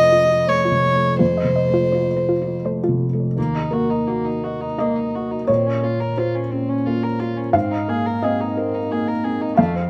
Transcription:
Already playing: F2 C3 A3 F4 D#5
0.02 C5
0.12 F4
0.47 A3 C5 C#5
0.65 F4
0.71 C3
0.96 A3
1.19 F2 F4 C5
1.37 D#5
1.44 C3
1.56 D#5
1.69 A3
1.74 F4
1.92 F4 C5
2.16 C5
2.29 F4
2.41 F4
2.64 A3 C5
2.84 F4
2.88 C3
3.13 A3
3.37 D#2 A#3
3.56 D#4
3.71 A#3 F#4 A#4
3.90 D#4
4.07 A#3 F#4
4.25 D#4
4.44 F#4 D#5
4.61 D#4
4.78 A#3 D#5
4.96 D#4
5.15 F#4
5.31 D#4
5.47 A#2 C4 C#5
5.67 C#4
5.83 A#3 F4
6.00 A#4
6.17 F4 C5
6.35 C#4
6.51 C4 C#4
6.69 C#4
6.86 A#3 F4
7.03 A#4
7.20 F4
7.37 C#4
7.53 G#2 C4 F5
7.71 D#4
7.88 A#3 G#4
8.06 A#4
8.23 C4 G#4 D#5
8.40 D#4
8.57 C4 A#4
8.75 D#4
8.91 A#3 G#4
9.08 A#4
9.24 C4 G#4
9.41 D#4
9.57 F2 A3 F5
9.75 C4

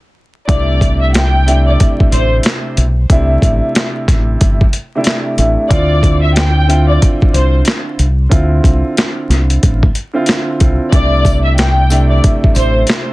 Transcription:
0.48 C2 C3 A3 D4 E4 D5, kick, closed hi-hat
0.81 kick, closed hi-hat
1.02 E5
1.14 G5, snare, clap, closed hi-hat
1.46 C3 A3 D4 E4, closed hi-hat
1.68 D5
1.80 kick, closed hi-hat
2.00 kick
2.12 A1 C5, closed hi-hat
2.43 snare, clap, closed hi-hat
2.77 B1, closed hi-hat
3.10 C2 C3 A3 D4 E4, kick, closed hi-hat
3.42 A1, kick, closed hi-hat
3.75 snare, clap, closed hi-hat
4.08 A1, kick, snare, closed hi-hat
4.41 G1, kick, closed hi-hat
4.61 kick
4.73 closed hi-hat
4.95 C3 A3 D4 E4
5.04 snare, clap, closed hi-hat
5.37 A1 C3 A3 D4 E4, closed hi-hat
5.69 D2 D3 C4 E4 F4 D5, kick, closed hi-hat
6.03 kick, closed hi-hat
6.23 E5
6.36 G5, snare, clap, closed hi-hat
6.67 D3 C4 E4 F4, closed hi-hat
6.89 D5
7.02 kick, closed hi-hat
7.22 kick
7.33 C2 C5, closed hi-hat
7.65 snare, clap, closed hi-hat
7.99 C2, closed hi-hat
8.29 D2 D3 C4 E4 F4, kick, closed hi-hat
8.64 C2, kick, closed hi-hat
8.97 snare, clap, closed hi-hat
9.29 C2, snare, closed hi-hat
9.50 closed hi-hat
9.63 A1, kick, closed hi-hat
9.83 kick
9.95 closed hi-hat
10.13 D3 C4 E4 F4
10.26 snare, clap, closed hi-hat
10.59 C2 D3 C4 E4 F4, kick, closed hi-hat
10.91 C2 C3 A3 D4 E4 D5, kick, closed hi-hat
11.25 kick, closed hi-hat, tambourine
11.45 E5
11.58 G5, snare, clap, closed hi-hat
11.90 C3 A3 D4 E4, closed hi-hat, tambourine
12.11 D5
12.24 kick, closed hi-hat
12.44 kick
12.55 A1 C5, closed hi-hat, tambourine
12.87 snare, clap, closed hi-hat

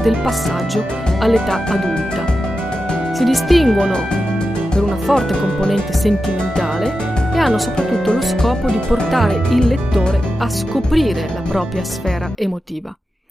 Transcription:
Already playing: D3 E3 D5
0.00 G4 B4 D5, pandeiro, tamborim, shaker
0.14 D3 B3 F4 G4 A4 B4 D5 F5, pandeiro
0.28 G4 B4 D5 E5, pandeiro, tamborim, shaker, surdo
0.45 C3 E3 B3 D4 G4 B4 C5 E5, pandeiro, tamborim, shaker, surdo
0.61 pandeiro, shaker
0.75 G4 B4 C5 D5 E5, pandeiro, tamborim
0.89 C3 E3 B3 D4 G4 B4 C5 E5, pandeiro, shaker, surdo
1.06 G2 G3, pandeiro, tamborim, shaker, surdo
1.22 pandeiro, shaker
1.36 E3 B3 D4 G4 B4 C5 E5 F#5, pandeiro, tamborim, shaker
1.50 B4 C5 E5 G5, pandeiro, shaker, surdo
1.67 C3 E3 G3 B3 D4 G4 B4 C5 E5, pandeiro, tamborim, shaker, surdo
1.83 B4 C5 E5, pandeiro, shaker
1.97 G4 B4 C5 E5, pandeiro, shaker, surdo
2.11 E3 G3 B3 D4 G4 B4 C5 E5, pandeiro, shaker, surdo
2.28 G2 G3, pandeiro, tamborim, shaker, surdo
2.44 B4 C5 E5, pandeiro, tamborim, shaker
2.57 E3 B3 D4 G4 B4 C5 E5 F#5, pandeiro, shaker
2.72 G3 B4 C5 E5, pandeiro, tamborim, shaker, surdo
2.89 E3 B3 D4 G4 B4 E5, pandeiro, tamborim, shaker, surdo
3.05 pandeiro, shaker
3.19 D4 G4 B4 E5, pandeiro, tamborim, shaker
3.33 E3 B3 D4 G4 B4 E5 G5, pandeiro, shaker, surdo
3.50 B2, pandeiro, tamborim, shaker, surdo
3.66 B3 D4 G4, pandeiro, shaker
3.80 D4 G4 B4 E5, pandeiro, tamborim
3.94 G4 B4 E5, pandeiro, shaker, surdo
4.11 A2 G3 C#4 F#4 G4 A4 C#5 E5, pandeiro, tamborim, shaker, surdo
4.27 G3 C#4 A4 C#5 E5, pandeiro, shaker
4.41 G4 A4 C#5 E5, pandeiro, shaker, surdo
4.55 E3 G4 A4 C#5 E5, pandeiro, shaker, surdo
4.72 E3 G3 C#4 F#4, pandeiro, tamborim, shaker, surdo
4.88 A4 C#5 E5, pandeiro, tamborim, shaker
5.02 G3 C#4 F#4 G4 A4 C#5 E5, pandeiro
5.16 C#3 A4 B4 C#5 E5, pandeiro, tamborim, shaker, surdo
5.33 D3 C#4 D4 F#4 A4 C#5 F#5, pandeiro, tamborim, shaker, surdo
5.49 pandeiro, shaker
5.63 D4 A4 C#5 F#5, pandeiro, tamborim
5.77 D3 D4 F#4 A4 C#5 D5 F#5, pandeiro, shaker, surdo
5.94 A2, pandeiro, tamborim, shaker, surdo
6.10 pandeiro, shaker
6.24 C#4 D4 F#4 A4 C#5 F#5, pandeiro, tamborim, shaker
6.38 A4 C#5 E5 F#5, pandeiro, shaker, surdo
6.55 A2 D3 C#4 D4 F#4 A4 C#5 F#5, pandeiro, tamborim, shaker, surdo
6.71 A4 C#5 F#5, pandeiro, shaker
6.85 D4 A4 C#5 F#5, pandeiro, shaker, surdo
6.99 A2 C#4 D4 F#4 A4 C#5 F#5, pandeiro, shaker, surdo
7.17 A2, pandeiro, tamborim, shaker, surdo
7.32 A4 C#5 F#5, pandeiro, tamborim, shaker
7.46 C#4 D4 F#4 A4 C#5 F#5, pandeiro, shaker
7.61 C#3 A4 C#5 D5 F#5, pandeiro, tamborim, shaker, surdo
7.77 F#3 C4 E4 F#4 A4 C5 E5, pandeiro, tamborim, shaker, surdo
7.93 pandeiro, shaker
8.07 F#4 A4 C5 E5, pandeiro, tamborim, shaker
8.22 F#3 C4 E4 F#4 A4 C5 D5 E5, pandeiro, shaker, surdo
8.39 F#3 C4, pandeiro, tamborim, shaker, surdo
8.55 pandeiro, shaker
8.63 F#5
8.68 C4 E4 F#4 A4 C5 E5, pandeiro, tamborim, shaker
8.83 A4 C5 E5, pandeiro, shaker, surdo
9.00 E3 B3 D4 E4 G#4 B4 D5, pandeiro, tamborim, shaker, surdo
9.10 tamborim
9.16 G#4 B4 D5, pandeiro, shaker
9.20 surdo
9.30 E4 G#4 B4 D5, pandeiro, tamborim, surdo
9.41 B2 B3 E4 G#4 B4, surdo, pandeiro, shaker
9.45 D4 G#4 D5, surdo
9.61 B2, pandeiro, shaker, surdo
9.77 G#4 B4 D5, pandeiro, shaker
9.82 surdo
9.91 B3 D4 E4 G#4 B4 D5, pandeiro, surdo
10.02 D5, pandeiro, shaker, surdo
10.06 B2 G#4 B4, surdo
10.13 surdo
10.23 A2 G3 C4 E4 G4 C5 E5 A5, pandeiro, surdo
10.39 pandeiro
10.52 G3 C4 E4 G4 C5 E5 A5, pandeiro
10.67 A3 G4 C5 E5 A5, pandeiro, surdo
10.84 A2 E3, pandeiro, surdo
11.00 G3 C4 E4 C5 E5 A5, pandeiro
11.14 G4 C5 E5 A5, pandeiro
11.29 E3 C5 E5 A5, pandeiro, surdo
11.45 A2 G3 C4 E4 G4 C5 E5 A5, pandeiro, surdo
11.61 C5 E5 A5, pandeiro
11.75 G3 C4 E4 G4 C5 E5 A5, pandeiro, surdo
11.90 G4 C5 E5 A5, pandeiro, surdo
12.07 B2 E3, pandeiro, surdo
12.23 G3 C4 E4, pandeiro

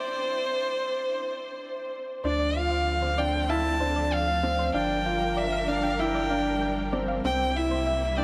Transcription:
Already playing: C5
2.23 D2 D3 F3 A3 C4 D4 C5 D5
2.39 D5
2.56 F4 F5
2.71 F5
3.02 C5
3.18 D4 D5 G5
3.49 E4 F5 A5
3.80 D4 C5
3.96 D5
4.13 F5
4.27 F5
4.43 C4
4.59 C5
4.73 G1 G3 D4 A#4 F5 G5
5.05 F4 G5
5.37 D5 E5
5.52 F5
5.68 D4 F5
5.83 G5
5.99 E4 G5
6.15 D5
6.30 D4 F5
6.61 G5
6.93 C4 D5
7.08 F5
7.24 C2 C3 A#3 C4 E4 G5
7.39 G5
7.56 E4 E5
7.71 C5
7.86 E5
8.18 D4 D5 G5

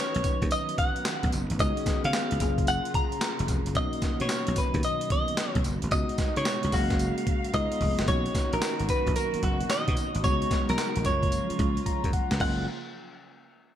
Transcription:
Already playing: D#3 F#3 B3 C#4 D#4 F#4 B4 C#5
0.15 B1, closed hi-hat
0.24 kick, closed hi-hat, tambourine
0.42 D#2, kick, closed hi-hat
0.51 D#5, closed hi-hat, tambourine
0.69 closed hi-hat
0.78 F#5, kick, closed hi-hat
0.96 closed hi-hat
1.05 snare, clap, closed hi-hat, tambourine
1.23 B1, kick, closed hi-hat
1.32 F#1, closed hi-hat, tambourine
1.50 G#1, closed hi-hat
1.59 C#2 G#3 B3 C#4 D#4 F#4 G#4 D#5, kick, closed hi-hat, tambourine
1.77 closed hi-hat
1.86 muted slap bass stroke, kick, snare, closed hi-hat, tambourine
2.04 C#3 F5, closed hi-hat
2.13 snare, clap, closed hi-hat, tambourine
2.31 C#2, closed hi-hat
2.40 F#1 C#3 F#3 A#3 C#4 F4 G#4, kick, closed hi-hat, tambourine
2.58 kick, closed hi-hat
2.67 F#5, closed hi-hat, tambourine
2.85 closed hi-hat
2.94 A#5, kick, closed hi-hat
3.12 closed hi-hat
3.21 snare, clap, closed hi-hat, tambourine
3.39 F1, closed hi-hat
3.48 F1, kick, closed hi-hat, tambourine
3.66 F#1, closed hi-hat
3.75 B1 B2 D#3 A#3 C#4 D#4 F#4 D#5, kick, closed hi-hat, tambourine
3.93 closed hi-hat
4.02 muted slap bass stroke, kick, snare, closed hi-hat, tambourine
4.20 B2 C#5, closed hi-hat
4.29 snare, clap, closed hi-hat, tambourine
4.47 B1, closed hi-hat
4.56 B4, kick, closed hi-hat, tambourine
4.74 D#2, kick, closed hi-hat
4.83 D#5, closed hi-hat, tambourine
5.01 closed hi-hat
5.10 D#5, kick, closed hi-hat
5.28 closed hi-hat
5.37 snare, clap, closed hi-hat, tambourine
5.55 B1, kick, closed hi-hat
5.64 F#1, closed hi-hat, tambourine
5.82 G#1, closed hi-hat
5.91 C#2 C#3 G#3 B3 D#4 F#4 D#5, kick, closed hi-hat, tambourine
6.09 closed hi-hat
6.18 muted slap bass stroke, kick, snare, closed hi-hat, tambourine
6.36 C#3 C#5, closed hi-hat
6.45 snare, clap, closed hi-hat, tambourine
6.63 C#2, closed hi-hat
6.72 F#1 F#3 G#3 A#3 C#4 F#4 F5, kick, open hi-hat, tambourine
6.90 kick, snare, closed hi-hat
6.99 closed hi-hat, tambourine
7.18 closed hi-hat
7.27 kick, closed hi-hat
7.45 closed hi-hat
7.53 C#2 C#3 G#3 B3 D#4 F4 D#5, kick, closed hi-hat
7.72 closed hi-hat
7.81 F1, kick, open hi-hat
7.99 F#1, snare, closed hi-hat
8.07 B1 B2 D#3 F#3 A#3 C#4 D#4 F#4 C#5, kick, closed hi-hat, tambourine
8.26 closed hi-hat
8.35 kick, snare, closed hi-hat, tambourine
8.53 A#1 A#4, closed hi-hat
8.62 snare, clap, closed hi-hat, tambourine
8.80 G#1, closed hi-hat
8.89 B4, kick, closed hi-hat, tambourine
9.07 A#1, kick, closed hi-hat
9.16 A#4, closed hi-hat, tambourine
9.34 muted slap bass stroke, closed hi-hat
9.43 F#1 F#4, kick, closed hi-hat
9.61 closed hi-hat
9.70 D#5, snare, clap, closed hi-hat, tambourine
9.88 B2, kick, closed hi-hat
9.97 closed hi-hat, tambourine
10.15 G#1, closed hi-hat
10.23 C#2 C#3 G#3 B3 D#4 F#4 C#5, kick, closed hi-hat, tambourine
10.42 closed hi-hat
10.51 kick, snare, closed hi-hat, tambourine
10.69 B1 A#4, closed hi-hat
10.78 snare, clap, closed hi-hat, tambourine
10.96 A#1, closed hi-hat
11.04 F#1 F3 G#3 A#3 C#4 F4 C#5, kick, closed hi-hat, tambourine
11.23 kick, closed hi-hat
11.32 closed hi-hat, tambourine
11.50 muted slap bass stroke, closed hi-hat
11.59 C#2, kick, closed hi-hat
11.77 closed hi-hat
11.86 A#5, kick, closed hi-hat
12.04 F#2, kick, closed hi-hat
12.13 F#5, kick, closed hi-hat
12.31 C#2, snare, closed hi-hat
12.40 F#1 C#3 F3 F#3 G#3 A#3 C#4 F4 F#5, kick, crash

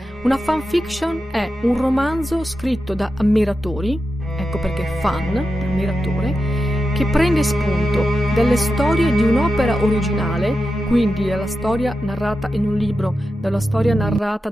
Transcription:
Already playing: C#2 C#3
0.02 G#3
1.07 G#3
4.22 E3
5.28 F#3
6.34 G#3
12.66 C#2 G#2 C#3
13.66 E3

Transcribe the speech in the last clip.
Una fanfiction è un romanzo scritto da ammiratori, ecco perché fan, ammiratore, che prende spunto dalle storie di un'opera originale, quindi dalla storia narrata in un libro, dalla storia narrata